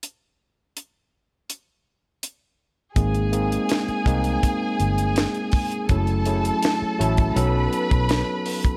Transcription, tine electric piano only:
2.96 3.27 G#3 medium
2.96 3.28 A#3 medium
2.96 3.27 C4 medium
2.96 3.28 D#4 medium
2.96 3.28 G#4 medium
3.32 3.95 G#3 medium
3.32 3.95 A#3 medium
3.32 3.95 C4 medium
3.32 3.96 D#4 medium
3.32 3.95 G#4 medium
4.06 5.31 G#3 medium
4.06 5.31 A#3 medium
4.06 5.31 C4 medium
4.06 5.31 D#4 medium
4.06 5.31 G#4 medium
5.90 6.21 F#3 medium
5.90 6.21 A3 medium
5.90 6.21 C#4 medium
5.90 6.21 E4 medium
5.90 6.22 A4 medium
6.26 6.88 F#3 medium
6.26 6.89 A3 medium
6.26 6.89 C#4 medium
6.26 6.89 E4 medium
6.26 6.33 G#4 medium
6.34 6.92 A4 medium
6.99 7.35 F#3 medium
6.99 7.36 A3 medium
6.99 7.35 C#4 medium
6.99 7.37 E4 medium
6.99 7.36 A4 medium
7.36 8.61 F#3 medium
7.36 8.61 B3 medium
7.36 8.61 C#4 medium
7.36 8.61 D#4 medium
7.36 8.62 A4 medium

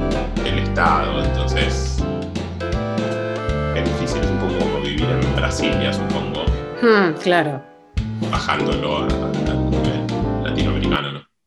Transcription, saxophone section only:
0.01 0.12 B3 medium
0.01 0.12 E4 medium
0.01 0.12 G4 medium
0.01 0.12 D5 medium
0.14 0.25 G3 medium
0.14 0.25 B3 medium
0.14 0.25 E4 medium
0.14 0.25 C5 medium
0.39 0.72 G3 medium
0.39 0.72 D4 medium
0.39 0.72 F4 medium
0.39 0.72 A#4 medium
0.75 0.87 F3 medium
0.75 0.87 A#3 medium
0.75 0.86 D4 medium
0.75 0.87 A4 medium
0.89 1.12 G3 medium
0.89 1.12 D4 medium
0.89 1.12 F4 medium
0.89 1.12 A#4 medium
1.13 1.49 A#3 medium
1.13 1.50 E4 medium
1.13 1.49 G4 medium
1.13 1.50 C5 medium
1.50 1.84 E3 medium
1.50 1.84 A#3 medium
1.50 1.84 C4 medium
1.50 1.84 G4 medium
2.01 2.22 F3 medium
2.01 2.22 C4 medium
2.01 2.23 E4 medium
2.01 2.22 A4 medium
2.61 2.73 A3 medium
2.61 2.72 E4 medium
2.61 2.73 F4 medium
2.61 2.73 C5 medium
2.73 2.98 B3 medium
2.73 2.97 E4 medium
2.73 2.98 G4 medium
2.73 2.98 D5 medium
2.98 3.35 A3 medium
2.98 3.35 E4 medium
2.98 3.36 F4 medium
2.98 3.36 C5 loud
3.37 3.73 D4 medium
3.37 3.73 A4 medium
3.37 3.73 C5 medium
3.37 3.74 E5 loud
3.74 4.11 C4 medium
3.74 4.11 F4 medium
3.74 4.11 A4 medium
3.74 4.11 D5 loud
4.12 4.49 G3 medium
4.12 4.49 D4 medium
4.12 4.49 F4 medium
4.12 4.49 B4 medium
4.50 4.55 C5 medium
4.56 4.62 B4 medium
4.63 4.74 A4 medium
4.76 4.86 B4 medium
5.00 5.22 F3 medium
5.00 5.22 B3 medium
5.00 5.22 D4 medium
5.00 5.22 A4 medium
5.25 5.61 G3 medium
5.25 5.61 C4 medium
5.25 5.61 E4 medium
5.25 5.61 B4 medium
5.62 5.96 G3 medium
5.62 5.96 E4 medium
5.62 5.96 B4 medium
5.62 5.96 C5 loud
5.98 6.33 E3 medium
5.98 6.33 B3 medium
5.98 6.32 C4 medium
5.98 6.32 G4 medium
6.36 6.73 F3 medium
6.36 6.73 B3 medium
6.36 6.73 D4 medium
6.36 6.72 A4 medium
6.75 7.11 A3 medium
6.75 7.10 D4 medium
6.75 7.11 F4 medium
6.75 7.11 B4 medium
7.11 7.23 F3 medium
7.11 7.22 B3 medium
7.11 7.22 D4 medium
7.11 7.24 A4 medium
7.22 7.57 E3 medium
7.22 7.57 B3 medium
7.22 7.58 D4 medium
7.22 7.57 G#4 medium

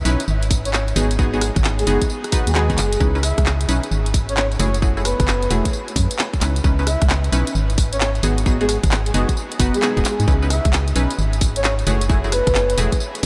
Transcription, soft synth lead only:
0.65 0.70 C#5 medium
0.73 0.83 C#5 medium
1.33 1.38 G#4 medium
1.41 1.51 G#4 medium
1.79 1.84 G#4 medium
1.87 1.96 G#4 medium
2.47 3.06 G#4 loud
3.23 3.39 E5 medium
4.29 4.34 C#5 medium
4.37 4.46 C#5 medium
4.59 4.76 C#5 medium
5.05 5.50 B4 loud
6.87 7.03 E5 medium
7.92 7.98 C#5 medium
8.00 8.10 C#5 medium
8.61 8.66 G#4 medium
8.69 8.78 G#4 medium
9.06 9.11 G#4 medium
9.14 9.23 G#4 medium
9.74 10.34 G#4 loud
10.50 10.67 E5 medium
11.56 11.61 C#5 medium
11.64 11.74 C#5 medium
11.87 12.03 C#5 medium
12.32 12.78 B4 medium

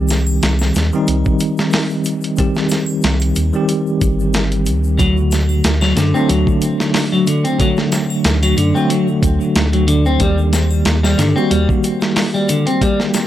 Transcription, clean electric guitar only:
4.99 5.16 F#3 medium
5.81 5.96 F#3 medium
5.96 6.12 D3 medium
6.14 6.28 C4 loud
6.29 6.46 F#3 medium
7.12 7.26 F#3 medium
7.27 7.43 D3 medium
7.44 7.59 C4 loud
7.60 7.77 F#3 medium
8.43 8.56 F#3 medium
8.57 8.73 D3 medium
8.75 8.89 C4 loud
8.90 9.07 F#3 medium
9.73 9.87 F#3 medium
9.87 10.04 D3 medium
10.06 10.20 C4 loud
10.20 10.37 G3 medium
11.03 11.18 G3 medium
11.18 11.34 D3 loud
11.36 11.50 C4 loud
11.51 11.68 G3 medium
12.34 12.48 G3 medium
12.49 12.65 D3 loud
12.67 12.81 C4 loud
12.82 12.99 G3 medium

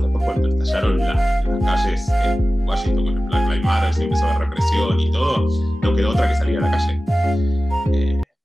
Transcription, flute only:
0.21 0.33 F5 medium
0.68 0.79 D#5 medium
0.99 1.11 F5 medium
1.15 1.38 F5 loud
1.62 1.85 G#5 medium
2.08 2.32 F5 medium
2.71 2.83 G5 medium
3.33 3.45 G#5 medium
3.64 3.88 G5 loud
4.11 4.35 G#5 medium
4.58 4.82 A#5 medium
5.21 5.32 C6 medium
6.14 6.38 F5 loud
6.61 6.85 G#5 medium
7.08 7.32 F5 medium
7.71 7.83 A#5 medium

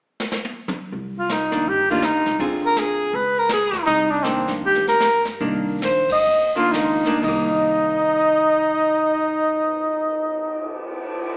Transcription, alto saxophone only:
1.19 1.33 F4 medium
1.32 1.70 D#4 medium
1.69 1.90 G4 medium
1.90 2.06 F4 medium
2.05 2.41 D#4 medium
2.65 2.80 A#4 medium
2.78 3.16 G#4 medium
3.15 3.40 B4 medium
3.39 3.51 A#4 medium
3.53 3.86 G#4 medium
4.66 4.86 G4 medium
4.88 5.24 A#4 medium
5.84 6.09 C5 medium
6.12 6.53 D#5 medium
7.25 10.82 D#5 medium

